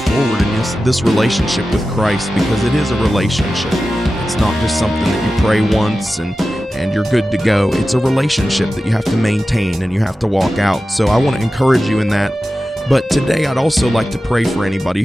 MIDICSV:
0, 0, Header, 1, 6, 480
1, 0, Start_track
1, 0, Key_signature, -2, "minor"
1, 0, Tempo, 665188
1, 297, Time_signature, 4, 2, 24, 8
1, 5578, Tempo, 672646
1, 10697, End_track
2, 0, Start_track
2, 0, Title_t, "Lead electric guitar"
2, 0, Program_c, 0, 29
2, 3641, Note_on_c, 0, 77, 93
2, 3893, Note_off_c, 0, 77, 0
2, 3893, Note_on_c, 0, 79, 107
2, 4376, Note_on_c, 0, 77, 102
2, 4387, Note_off_c, 0, 79, 0
2, 4615, Note_on_c, 0, 72, 97
2, 4622, Note_off_c, 0, 77, 0
2, 4848, Note_on_c, 0, 74, 85
2, 4861, Note_off_c, 0, 72, 0
2, 5340, Note_on_c, 0, 72, 83
2, 5347, Note_off_c, 0, 74, 0
2, 5789, Note_off_c, 0, 72, 0
2, 5815, Note_on_c, 0, 70, 79
2, 6032, Note_off_c, 0, 70, 0
2, 6040, Note_on_c, 0, 70, 83
2, 6975, Note_off_c, 0, 70, 0
2, 7494, Note_on_c, 0, 77, 102
2, 7726, Note_on_c, 0, 79, 114
2, 7739, Note_off_c, 0, 77, 0
2, 8215, Note_on_c, 0, 77, 91
2, 8223, Note_off_c, 0, 79, 0
2, 8436, Note_off_c, 0, 77, 0
2, 8475, Note_on_c, 0, 72, 97
2, 8687, Note_off_c, 0, 72, 0
2, 8714, Note_on_c, 0, 74, 97
2, 9198, Note_off_c, 0, 74, 0
2, 9205, Note_on_c, 0, 72, 86
2, 9682, Note_off_c, 0, 72, 0
2, 9685, Note_on_c, 0, 70, 80
2, 9894, Note_off_c, 0, 70, 0
2, 9925, Note_on_c, 0, 70, 78
2, 10697, Note_off_c, 0, 70, 0
2, 10697, End_track
3, 0, Start_track
3, 0, Title_t, "Tonewheel organ"
3, 0, Program_c, 1, 16
3, 46, Note_on_c, 1, 82, 73
3, 47, Note_on_c, 1, 63, 71
3, 48, Note_on_c, 1, 70, 67
3, 288, Note_off_c, 1, 82, 0
3, 289, Note_off_c, 1, 63, 0
3, 289, Note_off_c, 1, 70, 0
3, 289, Note_on_c, 1, 72, 63
3, 292, Note_on_c, 1, 84, 65
3, 294, Note_on_c, 1, 65, 63
3, 1713, Note_off_c, 1, 72, 0
3, 1715, Note_off_c, 1, 84, 0
3, 1716, Note_off_c, 1, 65, 0
3, 1724, Note_on_c, 1, 72, 74
3, 1727, Note_on_c, 1, 67, 76
3, 1733, Note_on_c, 1, 84, 83
3, 2199, Note_off_c, 1, 72, 0
3, 2203, Note_off_c, 1, 67, 0
3, 2205, Note_off_c, 1, 84, 0
3, 2207, Note_on_c, 1, 72, 58
3, 2208, Note_on_c, 1, 65, 66
3, 2214, Note_on_c, 1, 84, 72
3, 3158, Note_off_c, 1, 72, 0
3, 3159, Note_off_c, 1, 65, 0
3, 3162, Note_off_c, 1, 84, 0
3, 3169, Note_on_c, 1, 82, 72
3, 3171, Note_on_c, 1, 70, 65
3, 3178, Note_on_c, 1, 63, 75
3, 3645, Note_off_c, 1, 82, 0
3, 3646, Note_off_c, 1, 70, 0
3, 3646, Note_on_c, 1, 72, 69
3, 3648, Note_on_c, 1, 84, 84
3, 3649, Note_off_c, 1, 63, 0
3, 3649, Note_on_c, 1, 65, 80
3, 4124, Note_off_c, 1, 72, 0
3, 4125, Note_off_c, 1, 65, 0
3, 4125, Note_off_c, 1, 84, 0
3, 10697, End_track
4, 0, Start_track
4, 0, Title_t, "Distorted electric guitar"
4, 0, Program_c, 2, 30
4, 53, Note_on_c, 2, 58, 103
4, 56, Note_on_c, 2, 65, 108
4, 62, Note_on_c, 2, 70, 112
4, 287, Note_off_c, 2, 58, 0
4, 289, Note_off_c, 2, 65, 0
4, 289, Note_on_c, 2, 41, 93
4, 290, Note_on_c, 2, 48, 112
4, 292, Note_off_c, 2, 70, 0
4, 298, Note_on_c, 2, 53, 106
4, 520, Note_off_c, 2, 41, 0
4, 521, Note_off_c, 2, 48, 0
4, 529, Note_off_c, 2, 53, 0
4, 529, Note_on_c, 2, 41, 75
4, 530, Note_on_c, 2, 48, 67
4, 724, Note_off_c, 2, 41, 0
4, 724, Note_off_c, 2, 48, 0
4, 755, Note_on_c, 2, 43, 99
4, 768, Note_on_c, 2, 50, 111
4, 770, Note_on_c, 2, 55, 100
4, 997, Note_off_c, 2, 43, 0
4, 1002, Note_on_c, 2, 41, 97
4, 1003, Note_off_c, 2, 50, 0
4, 1004, Note_off_c, 2, 55, 0
4, 1006, Note_on_c, 2, 48, 105
4, 1010, Note_on_c, 2, 53, 105
4, 1240, Note_off_c, 2, 41, 0
4, 1242, Note_off_c, 2, 48, 0
4, 1244, Note_off_c, 2, 53, 0
4, 1249, Note_on_c, 2, 41, 65
4, 1251, Note_on_c, 2, 48, 80
4, 1443, Note_off_c, 2, 41, 0
4, 1444, Note_off_c, 2, 48, 0
4, 1474, Note_on_c, 2, 43, 108
4, 1481, Note_on_c, 2, 50, 93
4, 1483, Note_on_c, 2, 55, 104
4, 1715, Note_off_c, 2, 43, 0
4, 1718, Note_off_c, 2, 55, 0
4, 1719, Note_off_c, 2, 50, 0
4, 1722, Note_on_c, 2, 48, 96
4, 1727, Note_on_c, 2, 55, 98
4, 1729, Note_on_c, 2, 60, 117
4, 2198, Note_off_c, 2, 48, 0
4, 2201, Note_off_c, 2, 55, 0
4, 2202, Note_off_c, 2, 60, 0
4, 2202, Note_on_c, 2, 41, 68
4, 2209, Note_on_c, 2, 48, 70
4, 2398, Note_off_c, 2, 41, 0
4, 2401, Note_off_c, 2, 48, 0
4, 2445, Note_on_c, 2, 41, 90
4, 2457, Note_on_c, 2, 48, 98
4, 2459, Note_on_c, 2, 53, 108
4, 2680, Note_off_c, 2, 41, 0
4, 2685, Note_off_c, 2, 48, 0
4, 2687, Note_off_c, 2, 53, 0
4, 2688, Note_on_c, 2, 46, 100
4, 2697, Note_on_c, 2, 53, 101
4, 2697, Note_on_c, 2, 58, 102
4, 2921, Note_off_c, 2, 46, 0
4, 2926, Note_off_c, 2, 53, 0
4, 2926, Note_off_c, 2, 58, 0
4, 2934, Note_on_c, 2, 41, 95
4, 2941, Note_on_c, 2, 53, 100
4, 2943, Note_on_c, 2, 48, 101
4, 3165, Note_off_c, 2, 41, 0
4, 3174, Note_off_c, 2, 48, 0
4, 3174, Note_on_c, 2, 51, 93
4, 3176, Note_off_c, 2, 53, 0
4, 3176, Note_on_c, 2, 58, 107
4, 3184, Note_on_c, 2, 63, 115
4, 3643, Note_off_c, 2, 51, 0
4, 3646, Note_off_c, 2, 58, 0
4, 3646, Note_on_c, 2, 46, 83
4, 3650, Note_off_c, 2, 63, 0
4, 3650, Note_on_c, 2, 53, 105
4, 3660, Note_on_c, 2, 58, 104
4, 3881, Note_off_c, 2, 46, 0
4, 3881, Note_on_c, 2, 43, 114
4, 3883, Note_off_c, 2, 53, 0
4, 3885, Note_on_c, 2, 50, 119
4, 3888, Note_off_c, 2, 58, 0
4, 3892, Note_on_c, 2, 55, 119
4, 4112, Note_off_c, 2, 43, 0
4, 4121, Note_off_c, 2, 50, 0
4, 4121, Note_on_c, 2, 43, 88
4, 4122, Note_off_c, 2, 55, 0
4, 4128, Note_on_c, 2, 50, 78
4, 4131, Note_on_c, 2, 55, 100
4, 4318, Note_off_c, 2, 43, 0
4, 4322, Note_off_c, 2, 50, 0
4, 4323, Note_off_c, 2, 55, 0
4, 6054, Note_on_c, 2, 43, 86
4, 6060, Note_on_c, 2, 50, 105
4, 6065, Note_on_c, 2, 55, 88
4, 6245, Note_off_c, 2, 43, 0
4, 6248, Note_off_c, 2, 50, 0
4, 6251, Note_off_c, 2, 55, 0
4, 7969, Note_on_c, 2, 43, 94
4, 7969, Note_on_c, 2, 50, 107
4, 7974, Note_on_c, 2, 55, 90
4, 8162, Note_off_c, 2, 43, 0
4, 8162, Note_off_c, 2, 50, 0
4, 8164, Note_off_c, 2, 55, 0
4, 9898, Note_on_c, 2, 43, 87
4, 9903, Note_on_c, 2, 50, 93
4, 9908, Note_on_c, 2, 55, 109
4, 10089, Note_off_c, 2, 43, 0
4, 10091, Note_off_c, 2, 50, 0
4, 10094, Note_off_c, 2, 55, 0
4, 10697, End_track
5, 0, Start_track
5, 0, Title_t, "Picked electric bass"
5, 0, Program_c, 3, 34
5, 46, Note_on_c, 3, 46, 102
5, 274, Note_off_c, 3, 46, 0
5, 285, Note_on_c, 3, 29, 91
5, 513, Note_off_c, 3, 29, 0
5, 532, Note_on_c, 3, 29, 83
5, 756, Note_off_c, 3, 29, 0
5, 770, Note_on_c, 3, 31, 96
5, 995, Note_off_c, 3, 31, 0
5, 1004, Note_on_c, 3, 29, 99
5, 1231, Note_off_c, 3, 29, 0
5, 1245, Note_on_c, 3, 29, 80
5, 1471, Note_off_c, 3, 29, 0
5, 1490, Note_on_c, 3, 31, 92
5, 1714, Note_off_c, 3, 31, 0
5, 1732, Note_on_c, 3, 36, 94
5, 2182, Note_off_c, 3, 36, 0
5, 2203, Note_on_c, 3, 29, 76
5, 2430, Note_off_c, 3, 29, 0
5, 2442, Note_on_c, 3, 29, 90
5, 2669, Note_off_c, 3, 29, 0
5, 2685, Note_on_c, 3, 34, 92
5, 2910, Note_off_c, 3, 34, 0
5, 2928, Note_on_c, 3, 29, 101
5, 3152, Note_off_c, 3, 29, 0
5, 3166, Note_on_c, 3, 39, 87
5, 3619, Note_off_c, 3, 39, 0
5, 3648, Note_on_c, 3, 34, 100
5, 3872, Note_off_c, 3, 34, 0
5, 3888, Note_on_c, 3, 31, 97
5, 4113, Note_off_c, 3, 31, 0
5, 4130, Note_on_c, 3, 31, 80
5, 4277, Note_off_c, 3, 31, 0
5, 4365, Note_on_c, 3, 31, 85
5, 4514, Note_off_c, 3, 31, 0
5, 4606, Note_on_c, 3, 31, 73
5, 4755, Note_off_c, 3, 31, 0
5, 4840, Note_on_c, 3, 31, 77
5, 4991, Note_off_c, 3, 31, 0
5, 5085, Note_on_c, 3, 31, 86
5, 5234, Note_off_c, 3, 31, 0
5, 5325, Note_on_c, 3, 31, 85
5, 5475, Note_off_c, 3, 31, 0
5, 5567, Note_on_c, 3, 31, 92
5, 5716, Note_off_c, 3, 31, 0
5, 5806, Note_on_c, 3, 43, 90
5, 5955, Note_off_c, 3, 43, 0
5, 6047, Note_on_c, 3, 31, 87
5, 6195, Note_off_c, 3, 31, 0
5, 6281, Note_on_c, 3, 31, 84
5, 6431, Note_off_c, 3, 31, 0
5, 6523, Note_on_c, 3, 31, 83
5, 6672, Note_off_c, 3, 31, 0
5, 6765, Note_on_c, 3, 31, 83
5, 6913, Note_off_c, 3, 31, 0
5, 7000, Note_on_c, 3, 31, 90
5, 7149, Note_off_c, 3, 31, 0
5, 7243, Note_on_c, 3, 31, 93
5, 7392, Note_off_c, 3, 31, 0
5, 7480, Note_on_c, 3, 31, 97
5, 7630, Note_off_c, 3, 31, 0
5, 7720, Note_on_c, 3, 43, 90
5, 7870, Note_off_c, 3, 43, 0
5, 7965, Note_on_c, 3, 31, 91
5, 8113, Note_off_c, 3, 31, 0
5, 8201, Note_on_c, 3, 31, 93
5, 8350, Note_off_c, 3, 31, 0
5, 8437, Note_on_c, 3, 31, 84
5, 8588, Note_off_c, 3, 31, 0
5, 8681, Note_on_c, 3, 31, 89
5, 8831, Note_off_c, 3, 31, 0
5, 8921, Note_on_c, 3, 31, 94
5, 9071, Note_off_c, 3, 31, 0
5, 9167, Note_on_c, 3, 31, 92
5, 9315, Note_off_c, 3, 31, 0
5, 9413, Note_on_c, 3, 31, 94
5, 9560, Note_off_c, 3, 31, 0
5, 9655, Note_on_c, 3, 43, 88
5, 9801, Note_off_c, 3, 43, 0
5, 9890, Note_on_c, 3, 31, 88
5, 10038, Note_off_c, 3, 31, 0
5, 10142, Note_on_c, 3, 31, 88
5, 10287, Note_off_c, 3, 31, 0
5, 10387, Note_on_c, 3, 31, 83
5, 10531, Note_off_c, 3, 31, 0
5, 10620, Note_on_c, 3, 31, 94
5, 10697, Note_off_c, 3, 31, 0
5, 10697, End_track
6, 0, Start_track
6, 0, Title_t, "Drums"
6, 46, Note_on_c, 9, 49, 117
6, 48, Note_on_c, 9, 36, 127
6, 118, Note_off_c, 9, 49, 0
6, 120, Note_off_c, 9, 36, 0
6, 287, Note_on_c, 9, 36, 115
6, 360, Note_off_c, 9, 36, 0
6, 761, Note_on_c, 9, 46, 57
6, 769, Note_on_c, 9, 38, 109
6, 834, Note_off_c, 9, 46, 0
6, 842, Note_off_c, 9, 38, 0
6, 1006, Note_on_c, 9, 36, 102
6, 1078, Note_off_c, 9, 36, 0
6, 1240, Note_on_c, 9, 46, 60
6, 1245, Note_on_c, 9, 36, 106
6, 1312, Note_off_c, 9, 46, 0
6, 1317, Note_off_c, 9, 36, 0
6, 1719, Note_on_c, 9, 46, 62
6, 1727, Note_on_c, 9, 38, 119
6, 1791, Note_off_c, 9, 46, 0
6, 1799, Note_off_c, 9, 38, 0
6, 2204, Note_on_c, 9, 46, 70
6, 2205, Note_on_c, 9, 36, 93
6, 2276, Note_off_c, 9, 46, 0
6, 2277, Note_off_c, 9, 36, 0
6, 2444, Note_on_c, 9, 36, 99
6, 2516, Note_off_c, 9, 36, 0
6, 2677, Note_on_c, 9, 46, 60
6, 2685, Note_on_c, 9, 38, 110
6, 2749, Note_off_c, 9, 46, 0
6, 2757, Note_off_c, 9, 38, 0
6, 2926, Note_on_c, 9, 36, 109
6, 2999, Note_off_c, 9, 36, 0
6, 3165, Note_on_c, 9, 46, 67
6, 3167, Note_on_c, 9, 36, 106
6, 3237, Note_off_c, 9, 46, 0
6, 3239, Note_off_c, 9, 36, 0
6, 3643, Note_on_c, 9, 46, 60
6, 3651, Note_on_c, 9, 38, 106
6, 3715, Note_off_c, 9, 46, 0
6, 3723, Note_off_c, 9, 38, 0
6, 3887, Note_on_c, 9, 36, 125
6, 3959, Note_off_c, 9, 36, 0
6, 4125, Note_on_c, 9, 42, 84
6, 4128, Note_on_c, 9, 36, 119
6, 4198, Note_off_c, 9, 42, 0
6, 4200, Note_off_c, 9, 36, 0
6, 4364, Note_on_c, 9, 42, 55
6, 4436, Note_off_c, 9, 42, 0
6, 4605, Note_on_c, 9, 42, 77
6, 4613, Note_on_c, 9, 38, 118
6, 4677, Note_off_c, 9, 42, 0
6, 4685, Note_off_c, 9, 38, 0
6, 4847, Note_on_c, 9, 42, 65
6, 4919, Note_off_c, 9, 42, 0
6, 5087, Note_on_c, 9, 42, 92
6, 5159, Note_off_c, 9, 42, 0
6, 5335, Note_on_c, 9, 42, 71
6, 5407, Note_off_c, 9, 42, 0
6, 5569, Note_on_c, 9, 42, 85
6, 5577, Note_on_c, 9, 38, 96
6, 5640, Note_off_c, 9, 42, 0
6, 5648, Note_off_c, 9, 38, 0
6, 5810, Note_on_c, 9, 42, 79
6, 5817, Note_on_c, 9, 38, 33
6, 5881, Note_off_c, 9, 42, 0
6, 5889, Note_off_c, 9, 38, 0
6, 6042, Note_on_c, 9, 42, 90
6, 6046, Note_on_c, 9, 36, 104
6, 6113, Note_off_c, 9, 42, 0
6, 6117, Note_off_c, 9, 36, 0
6, 6281, Note_on_c, 9, 42, 62
6, 6353, Note_off_c, 9, 42, 0
6, 6523, Note_on_c, 9, 42, 99
6, 6530, Note_on_c, 9, 38, 106
6, 6594, Note_off_c, 9, 42, 0
6, 6602, Note_off_c, 9, 38, 0
6, 6762, Note_on_c, 9, 42, 73
6, 6833, Note_off_c, 9, 42, 0
6, 7007, Note_on_c, 9, 42, 100
6, 7078, Note_off_c, 9, 42, 0
6, 7246, Note_on_c, 9, 42, 64
6, 7317, Note_off_c, 9, 42, 0
6, 7488, Note_on_c, 9, 42, 86
6, 7495, Note_on_c, 9, 38, 102
6, 7559, Note_off_c, 9, 42, 0
6, 7567, Note_off_c, 9, 38, 0
6, 7724, Note_on_c, 9, 42, 70
6, 7731, Note_on_c, 9, 38, 34
6, 7795, Note_off_c, 9, 42, 0
6, 7803, Note_off_c, 9, 38, 0
6, 7959, Note_on_c, 9, 42, 81
6, 7961, Note_on_c, 9, 36, 112
6, 8030, Note_off_c, 9, 42, 0
6, 8032, Note_off_c, 9, 36, 0
6, 8201, Note_on_c, 9, 42, 60
6, 8272, Note_off_c, 9, 42, 0
6, 8440, Note_on_c, 9, 42, 82
6, 8448, Note_on_c, 9, 38, 109
6, 8512, Note_off_c, 9, 42, 0
6, 8519, Note_off_c, 9, 38, 0
6, 8694, Note_on_c, 9, 42, 62
6, 8765, Note_off_c, 9, 42, 0
6, 8936, Note_on_c, 9, 42, 83
6, 9007, Note_off_c, 9, 42, 0
6, 9173, Note_on_c, 9, 42, 69
6, 9244, Note_off_c, 9, 42, 0
6, 9408, Note_on_c, 9, 42, 87
6, 9416, Note_on_c, 9, 38, 100
6, 9479, Note_off_c, 9, 42, 0
6, 9487, Note_off_c, 9, 38, 0
6, 9651, Note_on_c, 9, 42, 74
6, 9722, Note_off_c, 9, 42, 0
6, 9885, Note_on_c, 9, 42, 93
6, 9888, Note_on_c, 9, 36, 124
6, 9956, Note_off_c, 9, 42, 0
6, 9959, Note_off_c, 9, 36, 0
6, 10131, Note_on_c, 9, 42, 63
6, 10203, Note_off_c, 9, 42, 0
6, 10368, Note_on_c, 9, 42, 88
6, 10376, Note_on_c, 9, 38, 106
6, 10439, Note_off_c, 9, 42, 0
6, 10447, Note_off_c, 9, 38, 0
6, 10621, Note_on_c, 9, 42, 66
6, 10693, Note_off_c, 9, 42, 0
6, 10697, End_track
0, 0, End_of_file